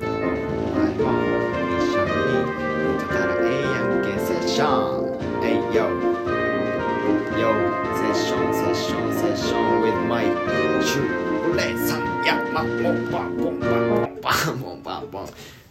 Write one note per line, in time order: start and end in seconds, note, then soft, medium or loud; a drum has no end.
0.00 0.39 A1 medium
0.00 0.70 A4 medium
0.21 0.31 F3 medium
0.21 0.31 C4 medium
0.21 0.31 D#4 medium
0.21 0.30 F4 medium
0.21 0.31 D#5 medium
0.34 snare soft
0.48 0.91 A1 medium
0.48 concert bass drum medium
0.48 snare medium
0.73 0.83 F3 medium
0.73 0.83 C4 medium
0.73 0.83 D#4 medium
0.73 0.83 F4 medium
0.73 0.83 D#5 medium
0.99 1.44 A#1 medium
0.99 2.01 F4 medium
0.99 1.49 A#4 medium
0.99 2.01 D5 medium
0.99 concert bass drum medium
0.99 snare medium
0.99 crash soft
1.26 1.36 F3 medium
1.26 1.36 D4 medium
1.39 snare soft
1.52 1.96 F2 medium
1.52 1.89 C5 medium
1.52 concert bass drum medium
1.52 snare medium
1.78 1.88 F3 medium
1.78 1.88 D4 medium
1.78 snare medium
1.92 2.05 D5 medium
1.92 snare soft
2.04 2.49 D#2 medium
2.04 2.55 G4 medium
2.04 2.55 C5 medium
2.04 2.42 D#5 medium
2.04 concert bass drum medium
2.04 snare medium
2.31 2.41 G3 medium
2.31 2.41 C4 medium
2.31 2.41 G4 medium
2.45 2.58 C5 medium
2.45 snare soft
2.56 3.01 D#2 medium
2.56 3.06 G4 soft
2.56 2.95 G4 medium
2.56 3.06 C5 medium
2.56 concert bass drum medium
2.56 snare medium
2.84 2.94 G3 soft
2.84 2.93 C4 soft
2.84 2.93 G4 soft
2.98 3.04 D5 medium
3.09 3.54 F2 medium
3.09 3.61 A#4 medium
3.09 3.58 C5 soft
3.09 3.59 D5 medium
3.09 concert bass drum medium
3.09 snare medium
3.37 3.46 A#3 soft
3.37 3.46 C4 soft
3.37 3.46 F4 soft
3.50 snare soft
3.61 4.07 C2 medium
3.61 4.17 G3 medium
3.61 4.11 A#4 soft
3.61 4.11 C5 soft
3.61 4.68 C5 medium
3.61 concert bass drum medium
3.61 snare medium
3.89 3.98 A#3 soft
3.89 3.99 C4 soft
3.89 3.99 F4 soft
3.89 snare soft
4.03 snare soft
4.14 4.59 F2 soft
4.14 4.55 A3 soft
4.14 4.93 A4 soft
4.14 4.89 C5 soft
4.14 concert bass drum medium
4.14 snare medium
4.41 4.51 A3 soft
4.41 4.51 C4 soft
4.41 4.51 F4 soft
4.55 4.61 A#3 soft
4.68 5.07 C2 medium
4.68 5.17 C4 medium
4.68 concert bass drum medium
4.68 snare medium
4.94 5.04 A3 soft
4.94 5.04 C4 soft
4.94 5.04 F4 soft
5.20 5.64 A#1 medium
5.20 6.22 F4 soft
5.20 5.69 A#4 medium
5.20 6.21 D5 medium
5.20 concert bass drum medium
5.20 snare medium
5.20 crash soft
5.46 5.56 A#3 soft
5.46 5.56 D4 soft
5.46 5.56 F4 soft
5.60 snare medium
5.73 6.17 F2 medium
5.73 6.13 C5 medium
5.73 concert bass drum medium
5.73 snare medium
5.99 6.09 A#3 soft
5.99 6.09 D4 soft
5.99 6.09 F4 soft
5.99 snare soft
6.13 6.20 D5 medium
6.13 snare medium
6.26 6.69 A#1 medium
6.26 7.31 G4 soft
6.26 7.32 C5 medium
6.26 6.75 D#5 medium
6.26 concert bass drum medium
6.26 snare medium
6.52 6.61 G3 soft
6.52 6.61 C4 soft
6.52 6.61 D#4 soft
6.65 snare medium
6.78 7.22 A#1 medium
6.78 7.27 A#4 medium
6.78 concert bass drum medium
6.78 snare medium
7.04 7.14 G3 soft
7.04 7.14 C4 soft
7.04 7.13 D#4 soft
7.30 7.75 A1 medium
7.30 9.37 F4 medium
7.30 7.80 C5 medium
7.30 9.37 D#5 medium
7.30 concert bass drum medium
7.30 snare medium
7.57 7.66 F3 medium
7.57 7.66 D#4 medium
7.57 7.66 F4 medium
7.70 snare soft
7.83 8.27 A1 medium
7.83 8.33 A4 medium
7.83 concert bass drum medium
7.83 snare medium
8.09 8.19 F3 medium
8.09 8.19 D#4 medium
8.09 8.19 F4 soft
8.09 snare soft
8.23 snare medium
8.35 8.80 A1 medium
8.35 9.11 A4 medium
8.35 concert bass drum medium
8.35 snare medium
8.62 8.72 F3 medium
8.62 8.72 D#4 medium
8.62 8.72 F4 medium
8.75 snare medium
8.88 9.33 A1 medium
8.88 concert bass drum medium
8.88 snare medium
9.15 9.24 F3 medium
9.15 9.24 D#4 medium
9.15 9.24 F4 medium
9.41 9.85 A#1 medium
9.41 10.43 F4 medium
9.41 9.90 A#4 medium
9.41 10.43 D5 medium
9.41 concert bass drum medium
9.41 snare medium
9.41 crash soft
9.67 9.77 F3 medium
9.67 9.77 D4 medium
9.67 9.76 F4 medium
9.81 snare soft
9.94 10.38 F2 medium
9.94 10.34 C5 medium
9.94 concert bass drum medium
9.94 snare medium
10.20 10.30 F3 medium
10.20 10.30 D4 medium
10.20 10.30 F4 medium
10.20 snare soft
10.34 10.46 D5 medium
10.34 snare medium
10.46 10.90 D#2 medium
10.46 11.52 D#4 medium
10.46 11.52 C5 medium
10.46 10.83 D#5 medium
10.46 concert bass drum medium
10.46 snare medium
10.73 10.83 G3 medium
10.73 10.83 C4 medium
10.73 10.82 D#4 soft
10.86 10.98 A#4 medium
10.86 snare soft
10.99 11.39 F2 medium
10.99 11.52 A4 medium
10.99 concert bass drum medium
10.99 snare medium
11.26 11.35 F3 soft
11.26 11.35 C4 soft
11.26 11.35 D#4 soft
11.51 11.96 A#2 medium
11.51 13.36 D4 soft
11.51 13.32 A#4 medium
11.51 13.32 A#4 soft
11.51 concert bass drum medium
11.51 snare medium
11.78 11.88 F3 soft
11.78 11.88 A#3 soft
11.78 11.88 D4 soft
11.92 snare soft
12.04 12.49 F2 soft
12.04 concert bass drum medium
12.04 snare medium
12.31 12.40 F3 soft
12.31 12.40 A#3 soft
12.31 12.40 D4 soft
12.31 snare soft
12.44 snare soft
12.57 13.01 A#2 medium
12.57 concert bass drum medium
12.57 snare medium
12.83 12.93 F3 soft
12.83 12.93 A#3 soft
12.83 12.93 D4 soft
13.10 13.54 F2 medium
13.10 concert bass drum medium
13.10 snare medium
13.36 13.46 F3 soft
13.36 13.46 A#3 soft
13.36 13.46 D4 soft
13.61 14.06 A#2 medium
13.61 14.06 F4 medium
13.61 14.06 A#4 medium
13.61 13.99 D5 medium
13.61 concert bass drum medium
13.61 snare medium
13.61 crash medium
13.88 13.98 F3 medium
13.88 13.98 G#3 medium
13.88 13.98 A#3 medium
13.88 13.98 F4 medium
14.02 snare medium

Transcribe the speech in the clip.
お前も一緒に歌ったらええやんけ。セッション。えいよ Yo セッションセッションセッション with my シュゴレさんやまもばボンバボンバボンバボン